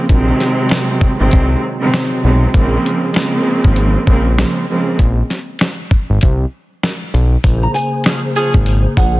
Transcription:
0.09 A#1 C3 D#3 F#3 G#3 C4, kick, closed hi-hat
0.40 snare, closed hi-hat
0.69 snare, closed hi-hat
1.01 kick
1.19 G#1 C3 D#3 F#3 G#3 C4
1.31 C2, kick, closed hi-hat
1.82 C3 D#3 F#3 G#3 C4
1.94 snare, closed hi-hat
2.24 B1 C3 D#3 F#3 G#3 C4
2.53 A#1 C#3 F3 G#3 A#3 C4, kick, closed hi-hat
2.86 closed hi-hat
3.13 C#3 F3 G#3 A#3 C4, snare, closed hi-hat
3.64 G#1, kick
3.76 closed hi-hat
4.06 A#1 C#3 F3 G#3 A#3 C4, kick
4.38 C#3 F3 G#3 A#3 C4, snare, closed hi-hat
4.69 C#3 F3 G#3 A#3 C4
4.99 A#1, kick, closed hi-hat
5.30 snare, closed hi-hat
5.59 snare, closed hi-hat
5.91 kick
6.10 G#1
6.21 C2, kick, closed hi-hat
6.83 snare, closed hi-hat
7.14 B1, closed hi-hat
7.43 A#1 C#3 A#3 G#4 C5, kick, closed hi-hat, sleigh bells
7.63 A#5
7.74 G#5, closed hi-hat, shaker, sleigh bells
8.04 F3 C#4 G#4, snare, closed hi-hat, sleigh bells
8.35 F3 C#4 G#4, shaker, sleigh bells
8.54 G#1, kick
8.66 closed hi-hat, sleigh bells
8.97 A#1 F#5, kick, shaker, sleigh bells

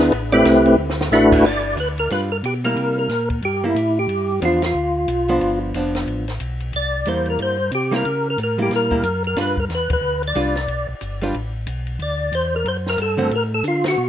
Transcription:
Already playing: D2 B3 D4 E4 G#4 B4 E5
0.12 A1, ride
0.32 A3 C4 E4 G4 B4 D5
0.45 C2, snare, hi-hat pedal, ride
0.66 ride
0.78 D2
0.90 snare
1.01 snare
1.11 A1 A3 D4 E4 F#4 B4, snare, hi-hat pedal
1.32 kick, crash
1.44 G1 D5
1.76 D2 B4, hi-hat pedal, ride
1.98 A#4, ride
2.10 G2 G3 D4 F4 B4, ride
2.32 A#4
2.43 B2 G4, hi-hat pedal, ride
2.64 G3 A#3 E4 A#4, ride
2.76 C3, ride
2.99 A#4
3.09 A#2, snare, hi-hat pedal, ride
3.30 kick, ride
3.42 G2 G4, ride
3.64 G3 A#3 E4
3.75 A2, hi-hat pedal, ride
3.99 G4
4.07 G2, ride
4.41 E2 F3 B3 D4 F4, hi-hat pedal, ride
4.62 F4, snare, ride
4.74 D2
5.08 B1, hi-hat pedal, ride
5.28 F3 B3 D4, ride
5.41 G1, ride
5.74 F1 F3 B3 D4, hi-hat pedal, ride
5.95 snare, ride
6.07 A1, ride
6.28 snare, ride
6.40 B1, hi-hat pedal, ride
6.60 ride
6.73 C2 D5, ride
7.06 E2 G3 A#3 E4 C5, hi-hat pedal, ride
7.26 ride
7.30 A#4
7.39 G2 C5, ride
7.72 C3 G4, hi-hat pedal, ride
7.91 G3 A#3 E4, snare, ride
7.96 A#4
8.05 C#3, ride
8.30 A#4
8.38 A2, hi-hat pedal, ride
8.43 A#4
8.58 G3 A#3 E4
8.62 G4
8.70 A#2, snare, ride
8.76 A#4
8.90 G3 A#3 E4, kick
9.03 F#2, hi-hat pedal, ride
9.24 A#4, ride
9.36 G2 G3 D4 F4 B4, snare, ride
9.41 B4
9.57 A#4, kick
9.69 E2, snare, hi-hat pedal, ride
9.75 B4
9.90 E2 B4, kick, ride
10.01 D2
10.23 ride
10.28 D5
10.35 C2 G3 D4 F4 B4, hi-hat pedal, ride
10.55 snare, ride
10.68 B1, ride
10.89 B1
11.01 G1, hi-hat pedal, ride
11.21 G3 D4 F4 B4, ride
11.34 A1, ride
11.67 B1, hi-hat pedal, ride
11.87 ride
11.99 D2 D5, ride
12.32 E2 C5, hi-hat pedal, ride
12.56 A#4
12.65 F#2 C5, ride
12.87 A#4, snare
12.98 G2 A4, hi-hat pedal, ride
13.17 D3 A3 C4 F#4, ride
13.31 A2, ride
13.35 A#4
13.54 A4
13.64 D3 F4, hi-hat pedal, ride
13.84 snare, ride
13.88 F#4
13.98 B2

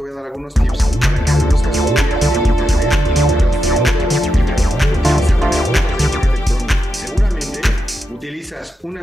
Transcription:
0.56 D2 F3 A3 D4 F4 A4, kick, closed hi-hat
0.69 D2, closed hi-hat
0.79 C2 D2 D5, kick, open hi-hat
0.93 C3, closed hi-hat
1.03 D3, kick, clap, closed hi-hat
1.16 D2 A5, closed hi-hat
1.27 D3, open hi-hat
1.40 D2, closed hi-hat
1.50 F2, kick, closed hi-hat
1.64 A1 D2, closed hi-hat
1.74 D2, open hi-hat
1.87 C3, closed hi-hat
1.97 D2, kick, clap, closed hi-hat
2.11 D2, closed hi-hat
2.21 C2 D3, open hi-hat
2.34 D2, closed hi-hat
2.45 D2, kick, closed hi-hat
2.58 D2, closed hi-hat
2.69 C2 D2, kick, open hi-hat
2.82 C3, closed hi-hat
2.92 D3, kick, clap, closed hi-hat
3.05 D2, closed hi-hat
3.16 D3, open hi-hat
3.29 D2, closed hi-hat
3.39 F2, kick, closed hi-hat
3.52 D2, closed hi-hat
3.63 D1 D2, open hi-hat
3.76 C3, closed hi-hat
3.86 D2, kick, clap, closed hi-hat
4.00 D2, closed hi-hat
4.10 D3, open hi-hat
4.23 D2, closed hi-hat
4.34 D2 G4, kick, closed hi-hat
4.47 D2, closed hi-hat
4.58 C2 D2, kick, open hi-hat
4.71 C3, closed hi-hat
4.81 D3, kick, clap, closed hi-hat
4.94 D2, closed hi-hat
5.05 D3 A3 D4 F4, open hi-hat
5.18 D2, closed hi-hat
5.28 F2, kick, closed hi-hat
5.41 A1 D2 A3 D4 F4, closed hi-hat
5.52 D2, open hi-hat
5.65 C3, closed hi-hat
5.75 D2, kick, clap, closed hi-hat
5.89 D2, closed hi-hat
5.99 C2 D3, open hi-hat
6.12 D2, closed hi-hat
6.23 kick, closed hi-hat
6.36 closed hi-hat
6.47 kick, open hi-hat
6.60 closed hi-hat
6.70 kick, clap, closed hi-hat
6.83 closed hi-hat
6.94 open hi-hat
7.07 closed hi-hat
7.17 kick, closed hi-hat
7.31 closed hi-hat
7.41 open hi-hat
7.54 closed hi-hat
7.64 kick, clap, closed hi-hat
7.78 closed hi-hat
7.88 open hi-hat
8.01 closed hi-hat

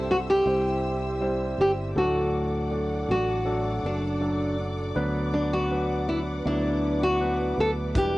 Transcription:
Already playing: C2 G2 G3 C4 E4 G4 A4 C5 E5 E6
0.11 F#4
0.30 G4
0.45 C2 G3 C4 E4 C5
1.20 G3 C4 E4 C5
1.58 G1 G4
1.95 D2 A2 F#3 A3 D4 F#4 A4 D5 F#5 D6
2.70 F#3 A3 D4 F#4
3.09 A1 F#4
3.45 F#3 A3 D4 A4
3.83 F#1 D4
4.20 F#3 A3 D4 A4
4.95 D2 D3 F#3 B3 D4 B4 F#5
5.34 D4
5.53 F#4
5.70 F#3 B3 D4 B4
6.09 E4
6.45 D2 F#3 B3 D4 E4
7.03 F#4
7.20 F#3 B3 D4 B4
7.58 D2 A4
7.95 E1 B2 G3 D4 E4 G4 B4 D5 E5, kick, closed hi-hat

